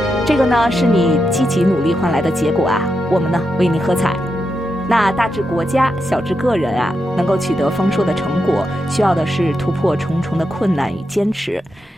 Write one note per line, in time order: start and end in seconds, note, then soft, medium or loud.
0.00 1.31 G#1 medium
0.00 1.37 D#2 medium
0.00 0.65 G#2 medium
0.00 1.40 D#3 medium
0.00 0.38 G#3 medium
0.00 0.72 G#3 medium
0.00 0.12 A#3 soft
0.00 0.13 A#3 medium
0.00 1.03 A#3 medium
0.00 1.30 A#3 medium
0.00 1.30 D#4 medium
0.00 0.13 G#4 soft
0.00 0.72 G#4 medium
0.00 0.13 A#4 medium
0.00 0.41 A#4 medium
0.00 1.31 A#4 medium
0.00 1.34 A#4 medium
0.00 0.13 C5 medium
0.00 0.69 D#5 loud
0.00 1.31 D#5 medium
0.00 0.42 G#5 loud
0.00 0.69 G#5 medium
0.12 0.43 G#3 medium
0.12 0.48 A#3 soft
0.12 0.48 G#4 soft
0.12 0.55 A#4 medium
0.12 0.49 A#4 medium
0.42 0.74 A#3 medium
0.42 1.98 A#4 soft
0.53 0.89 A#3 soft
0.53 0.90 G#4 soft
0.53 0.90 A#4 soft
0.72 1.34 F3 medium
0.72 1.04 D#4 medium
0.72 1.40 G#4 medium
0.72 1.34 A#4 medium
0.72 1.34 C#5 medium
0.72 1.34 F5 medium
0.72 1.31 F5 medium
0.94 1.31 A#3 soft
0.94 1.31 G#4 soft
0.94 1.32 A#4 soft
1.05 1.36 G#4 soft
1.34 6.42 F#1 medium
1.34 1.76 F#2 medium
1.34 5.26 F#2 medium
1.34 6.42 F#3 medium
1.34 5.26 F#3 medium
1.34 6.42 A#3 medium
1.34 1.66 A#3 medium
1.34 6.26 A#4 medium
1.34 6.01 A#4 medium
1.34 2.48 C#5 soft
1.34 5.27 C#5 medium
1.34 6.43 C#5 soft
1.34 5.26 F#5 medium
1.34 5.31 F#5 medium
1.67 3.61 A#3 soft
1.67 2.00 C#4 soft
1.79 2.17 A#3 soft
1.79 2.17 A#4 soft
1.79 2.17 C#5 soft
1.99 2.32 F#4 soft
1.99 2.95 A#4 soft
2.21 2.59 A#3 soft
2.21 2.60 A#4 soft
2.21 2.60 C#5 soft
2.31 6.21 C#4 soft
2.31 2.64 A#4 soft
2.64 3.03 A#3 soft
2.64 2.97 F#4 soft
2.64 3.97 A#4 medium
2.64 3.03 A#4 soft
2.64 3.03 C#5 soft
2.64 5.30 A#5 soft
2.96 3.29 C#4 soft
2.96 4.61 A#4 soft
3.08 3.47 A#3 soft
3.08 3.47 A#4 soft
3.08 3.48 C#5 soft
3.30 3.62 A#3 soft
3.51 3.91 A#3 soft
3.51 3.91 A#4 soft
3.51 3.92 C#5 soft
3.61 3.95 C#4 soft
3.95 4.38 C#2 soft
3.95 6.78 C#3 soft
3.95 4.26 F#4 soft
3.95 5.33 C#5 medium
4.29 4.62 A#4 soft
4.40 4.81 A#3 soft
4.40 4.81 A#4 soft
4.40 4.81 C#5 soft
4.61 4.96 F#4 soft
4.61 5.64 A#4 soft
4.85 5.27 A#3 soft
4.85 5.27 A#4 soft
4.85 5.27 C#5 soft
4.97 5.31 C#4 soft
5.30 5.73 A#3 soft
5.30 5.66 A#3 soft
5.30 5.74 C#4 soft
5.30 5.74 A#4 soft
5.30 6.71 C5 soft
5.30 7.05 A#5 soft
5.65 6.02 C#4 soft
5.65 6.91 A#4 soft
5.78 6.21 A#3 soft
5.78 6.22 C#4 soft
5.78 6.22 A#4 soft
6.01 6.37 F#4 soft
6.26 6.68 A#3 soft
6.26 6.69 C#4 soft
6.26 6.68 A#4 soft
6.37 6.70 A#4 soft
6.71 10.81 F#1 medium
6.71 10.80 F#2 soft
6.71 10.81 F#2 soft
6.71 10.81 F#3 medium
6.71 10.80 A#3 medium
6.71 10.81 C#4 medium
6.71 10.80 A#4 soft
6.71 10.82 A#4 medium
6.71 10.80 C#5 soft
6.71 10.81 C#5 medium
6.71 10.81 F#5 medium
6.71 10.82 F#5 medium
6.78 10.87 F#3 soft
6.78 10.88 F#3 soft
6.85 10.94 A#3 soft
6.85 10.95 A#3 soft
6.92 11.01 A#4 soft
6.92 11.02 A#4 soft
6.99 11.08 C#5 soft
6.99 11.09 C#5 soft
7.06 11.15 A#5 soft
7.06 11.16 A#5 soft